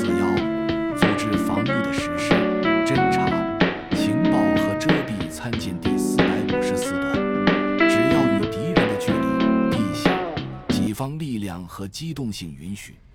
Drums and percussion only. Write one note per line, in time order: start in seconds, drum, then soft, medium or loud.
0.04 closed hi-hat medium
0.04 high conga soft
0.04 low conga medium
0.04 shaker soft
0.25 shaker soft
0.37 kick loud
0.37 closed hi-hat medium
0.37 shaker medium
0.58 high conga medium
0.58 shaker soft
0.69 kick loud
0.69 closed hi-hat medium
0.69 shaker soft
0.89 shaker soft
1.00 snare loud
1.00 closed hi-hat medium
1.00 shaker medium
1.20 shaker soft
1.33 kick medium
1.33 closed hi-hat medium
1.33 low conga medium
1.33 shaker soft
1.53 shaker soft
1.65 closed hi-hat medium
1.65 shaker medium
1.86 high conga medium
1.86 shaker soft
1.97 kick medium
1.97 closed hi-hat medium
1.97 shaker soft
2.17 high conga medium
2.17 shaker soft
2.30 snare loud
2.30 closed hi-hat medium
2.30 shaker medium
2.50 shaker soft
2.61 closed hi-hat medium
2.61 high conga soft
2.61 low conga medium
2.61 shaker soft
2.82 shaker soft
2.94 kick loud
2.94 closed hi-hat medium
2.94 shaker medium
3.15 high conga medium
3.15 shaker soft
3.27 kick medium
3.27 closed hi-hat medium
3.27 low conga medium
3.27 shaker soft
3.47 shaker soft
3.58 snare loud
3.58 closed hi-hat medium
3.58 shaker medium
3.78 shaker soft
3.91 kick medium
3.91 snare soft
3.91 closed hi-hat medium
3.91 low conga medium
3.91 shaker soft
4.11 shaker soft
4.24 closed hi-hat medium
4.24 shaker medium
4.44 high conga medium
4.44 shaker soft
4.55 kick medium
4.55 closed hi-hat medium
4.55 shaker soft
4.76 high conga medium
4.76 shaker soft
4.88 snare loud
4.88 closed hi-hat medium
4.88 shaker medium
5.07 shaker soft
5.19 kick medium
5.19 closed hi-hat medium
5.19 high conga soft
5.19 low conga medium
5.19 shaker soft
5.40 shaker soft
5.53 kick loud
5.53 closed hi-hat medium
5.53 shaker medium
5.73 shaker soft
5.85 kick loud
5.85 closed hi-hat medium
5.85 low conga medium
5.85 shaker soft
6.06 shaker soft
6.17 snare loud
6.17 closed hi-hat medium
6.17 shaker medium
6.36 shaker soft
6.49 kick medium
6.49 closed hi-hat medium
6.49 low conga medium
6.49 shaker soft
6.70 shaker soft
6.82 closed hi-hat medium
6.82 high conga soft
6.82 shaker medium
7.03 shaker soft
7.14 kick medium
7.14 closed hi-hat medium
7.14 shaker soft
7.35 high conga medium
7.35 shaker soft
7.47 snare loud
7.47 closed hi-hat medium
7.47 shaker medium
7.67 shaker soft
7.78 closed hi-hat medium
7.78 low conga medium
7.78 shaker soft
7.99 shaker soft
8.11 kick loud
8.11 closed hi-hat medium
8.11 shaker medium
8.31 shaker soft
8.43 kick loud
8.43 closed hi-hat medium
8.43 low conga medium
8.43 shaker soft
8.64 shaker soft
8.75 snare loud
8.75 closed hi-hat medium
8.75 shaker medium
8.96 shaker soft
9.07 kick medium
9.07 snare soft
9.07 closed hi-hat medium
9.07 low conga medium
9.07 shaker soft
9.29 shaker soft
9.40 closed hi-hat medium
9.40 high conga soft
9.40 shaker medium
9.62 shaker soft
9.72 kick medium
9.72 closed hi-hat medium
9.72 shaker soft
9.93 high conga medium
9.93 shaker soft
10.05 snare loud
10.05 closed hi-hat medium
10.05 shaker medium
10.26 shaker soft
10.37 kick medium
10.37 closed hi-hat medium
10.37 low conga medium
10.37 shaker soft
10.58 shaker soft
10.70 kick loud
10.70 closed hi-hat medium
10.70 shaker medium